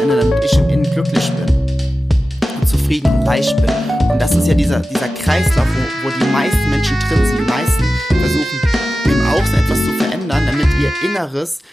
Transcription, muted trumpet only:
5.29 5.47 G#4 loud
5.49 5.59 E4 loud
5.60 6.24 E4 medium
6.23 6.88 G#4 medium
6.86 7.40 F#4 medium
7.39 7.80 A4 loud
7.81 8.10 B4 loud
8.13 8.67 C5 loud
8.65 9.09 A#4 loud
9.08 9.41 C#5 loud
9.39 10.07 A4 medium
10.33 10.55 G#4 medium
10.54 10.66 E4 medium
10.64 11.18 F4 loud

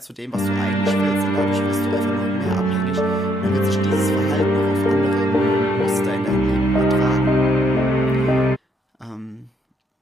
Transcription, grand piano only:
0.34 0.84 G2 soft
0.86 1.34 A#4 soft
0.86 1.34 D5 soft
1.37 1.87 D4 soft
1.37 1.88 A#4 soft
1.37 1.88 D5 soft
1.92 2.42 A#4 soft
1.92 2.43 D5 soft
2.46 2.94 F#2 soft
2.97 3.41 A4 soft
2.97 3.41 D5 soft
3.44 3.90 G2 soft
3.92 4.34 G4 soft
3.92 4.34 A#4 soft
4.39 4.81 D4 soft
4.39 4.81 G4 soft
4.39 4.81 A#4 soft
4.85 5.28 G4 soft
4.85 5.28 A#4 soft
5.34 5.77 D4 soft
5.34 5.77 G4 soft
5.34 5.77 A#4 soft
5.80 6.23 G4 soft
5.80 6.23 A#4 soft
6.28 6.74 C2 soft
6.75 7.21 G4 soft
6.75 7.21 D#5 soft
7.26 7.72 C4 soft
7.26 7.72 G4 soft
7.26 7.73 D#5 soft
7.76 8.23 G4 soft
7.76 8.23 D#5 soft
8.28 8.56 C4 soft
8.28 8.56 G4 soft
8.28 8.56 D#5 soft

